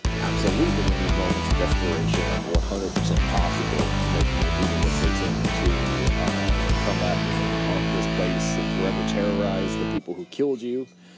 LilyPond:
<<
  \new Staff \with { instrumentName = "Distorted electric guitar" } { \clef bass \time 4/4 \key g \lydian \tempo 4 = 144 <a, e a>4 <g, d g>4 <c g c'>8 <e b e'>4 <d a d'>8 | <g d' g'>8 <a, e>8 <a, e a>8 r4. <a, e>8 <c g c'>8 | <a, e a>4 <g, d g>4 <c g c'>8 <e b e'>4 <d a d'>8 | <g d' g'>8 <a, e>8 <a, e a>8 <c g c'>4 <a, e a>8 <g d' g'>8 <a, e a>8 |
<a, e a>1~ | <a, e a>1 | }
  \new Staff \with { instrumentName = "Overdriven electric guitar" } { \clef bass \time 4/4 \key g \lydian <a, e a>4 <g, d g>4 <c g c'>8 <e b e'>4 <d a d'>8 | <g d' g'>8 <a, e>8 <a, e a>8 r4. <a, e>8 <c g c'>8 | <a, e a>4 <g, d g>4 <c g c'>8 <e b e'>4 <d a d'>8 | <g d' g'>8 <a, e>8 <a, e a>8 <c g c'>4 <a, e a>8 <g d' g'>8 <a, e a>8 |
<a, e a>1~ | <a, e a>1 | }
  \new Staff \with { instrumentName = "Picked electric bass" } { \clef bass \time 4/4 \key g \lydian a,,4 g,,4 c,8 e,4 d,8 | g,8 a,,8 a,,8 r4. a,,8 c,8 | a,,4 g,,4 c,8 e,4 d,8 | g,8 a,,8 a,,8 c,4 a,,8 g,8 a,,8 |
a,,1~ | a,,1 | }
  \new DrumStaff \with { instrumentName = "Drums" } \drummode { \time 4/4 <hho bd>8 hho8 <hho sn>8 <hho sn>8 <hho bd>8 <hho bd>8 <hho sn>8 <hho bd>8 | <hho bd>8 hho8 <hho sn>8 hho8 <hho bd>8 hho8 <hho sn>8 <hho bd>16 sn16 | <hho bd>8 hho8 <hho sn>8 <hho sn>8 <hho bd>8 <hho bd>8 <hho sn>8 <cymc bd>16 sn16 | bd8 hho8 <hho sn>8 <hho bd>8 hho8 <hho bd>8 <hho sn>8 <hho bd>16 sn16 |
<cymc bd>4 r8 ss8 r4 r4 | r4 r4 r4 r4 | }
>>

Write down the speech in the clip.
absolutely in these moments of desperation are 100% possible. Making a deal with Satan to uh, come back and, and haunt this place and forever terrorize the people who killed you